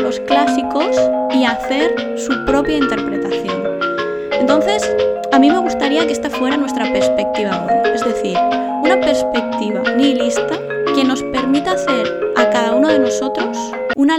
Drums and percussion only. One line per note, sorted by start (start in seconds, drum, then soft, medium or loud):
0.31 shekere medium
0.47 shekere medium
0.81 shekere medium
0.97 shekere medium
1.31 shekere soft
1.48 shekere medium
1.81 shekere medium
1.98 shekere medium
2.31 shekere medium
2.47 shekere medium
2.81 shekere medium
2.98 shekere medium
3.31 shekere medium
3.48 shekere medium
3.82 shekere medium
3.98 shekere medium
4.32 shekere medium
4.49 shekere medium
4.82 shekere medium
4.99 shekere medium
5.32 shekere medium
5.49 shekere medium
5.83 shekere medium
6.00 shekere medium
6.34 shekere medium
6.51 shekere medium
6.84 shekere medium
7.01 shekere medium
7.34 shekere medium
7.52 shekere medium
7.85 shekere medium
8.01 shekere medium
8.35 shekere medium
8.51 shekere medium
8.85 shekere medium
9.02 shekere medium
9.36 shekere soft
9.52 shekere medium
9.85 shekere medium
10.02 shekere medium
10.36 shekere medium
10.53 shekere medium
10.87 shekere medium
11.04 shekere medium
11.37 shekere medium
11.55 shekere medium
11.88 shekere medium
12.05 shekere medium
12.38 shekere medium
12.55 shekere medium
12.89 shekere medium
13.06 shekere medium
13.39 shekere medium
13.90 shekere medium